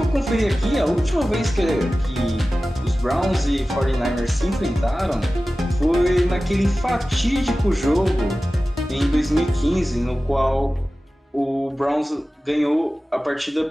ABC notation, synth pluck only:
X:1
M:4/4
L:1/16
Q:1/4=127
K:Fm
V:1 name="Synth pluck"
[A,DBa]2 [A,DBf] z2 [A,DBe] z2 [A,DBe] z2 [A,DBf] z [A,DBg] [A,DBf] [F,CAe]- | [F,CAe]2 [F,CAe] z2 [F,CAc] z2 [F,CAc] z3 [F,CAe] z2 [G,DBg]- | [G,DBg]2 [G,DBe] z2 [G,DBd] z2 [G,DBd] z3 [G,DBe] z2 [F,CAg]- | [F,CAg]2 [F,CAe] z2 [F,CAc] z2 [F,CAc] z3 [F,CAe] z2 [A,DBa]- |
[A,DBa]2 [A,DBf] z2 [A,DBe] z2 [G,Fce] z3 [G,Fcf] z2 [F,CAg] | [F,CAe]16- | [F,CAe]16 |]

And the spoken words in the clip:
eu conferi aqui, a última vez que, que os Browns e 49ers se enfrentaram foi naquele fatídico jogo em 2015, no qual o Browns ganhou a partida